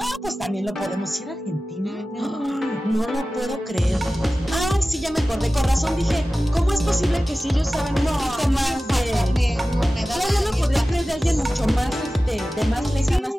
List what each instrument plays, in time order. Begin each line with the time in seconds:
Already playing: ambient pad B3 G4 A4
0.75 synth stab B3 D4 G4 A4
2.61 synth stab B3 D4 G4 A4
2.85 swell
3.08 synth stab B3 D4 G4 A4
3.78 wobble bass A1, ambient pad A3 G4 C5, kick, closed hi-hat, crash, sub drop
4.01 open hi-hat, high woodblock
4.14 wobble bass A1, closed hi-hat
4.24 kick, snare, closed hi-hat
4.48 soft synth lead E4, snare, open hi-hat
4.61 closed hi-hat
4.71 kick, closed hi-hat
4.94 open hi-hat
5.08 closed hi-hat
5.17 kick, snare, closed hi-hat
5.31 soft synth lead D4
5.41 fm bass A1, open hi-hat
5.54 soft synth lead G4, closed hi-hat
5.64 soft synth lead G4, kick, closed hi-hat
5.77 wobble bass A1
5.87 open hi-hat, high woodblock
6.01 wobble bass A1, closed hi-hat
6.10 kick, snare, closed hi-hat
6.33 fm bass A1, soft synth lead D4, open hi-hat
6.47 soft synth lead D4, closed hi-hat
6.57 soft synth lead D4, kick, closed hi-hat
6.70 soft synth lead D4
6.80 wobble bass A1, open hi-hat
6.93 closed hi-hat
7.03 kick, snare, closed hi-hat
7.17 kick
7.27 open hi-hat
7.40 closed hi-hat
7.50 wobble bass A1, kick, closed hi-hat
7.73 open hi-hat, high woodblock
7.87 wobble bass A1, closed hi-hat
7.96 kick, snare, closed hi-hat
8.20 snare, open hi-hat
8.33 closed hi-hat
8.43 kick, closed hi-hat
8.66 open hi-hat
8.80 closed hi-hat
8.89 kick, snare, closed hi-hat
9.13 fm bass A1, open hi-hat
9.26 closed hi-hat
9.36 kick, closed hi-hat
9.49 wobble bass A1
9.59 open hi-hat, high woodblock
9.73 wobble bass A1, closed hi-hat
9.82 kick, snare, closed hi-hat
10.06 open hi-hat
10.19 closed hi-hat
10.29 kick, closed hi-hat
10.52 fm bass B1, open hi-hat
10.66 closed hi-hat
10.76 kick, snare, closed hi-hat
10.89 kick
10.99 open hi-hat
11.12 closed hi-hat
11.22 wobble bass G1, ambient pad B3 A4, kick, closed hi-hat
11.45 open hi-hat, ride, high woodblock
11.59 wobble bass G1, closed hi-hat
11.69 kick, snare, closed hi-hat
11.92 synth stab B3 D4 G4 A4, soft synth lead E4, snare, open hi-hat, ride
12.05 closed hi-hat
12.15 kick, closed hi-hat
12.38 synth stab B3 D4 G4 A4, open hi-hat, ride
12.52 closed hi-hat
12.62 kick, snare, closed hi-hat
12.75 soft synth lead D4
12.85 fm bass G1, open hi-hat, ride
12.98 closed hi-hat
13.08 kick, closed hi-hat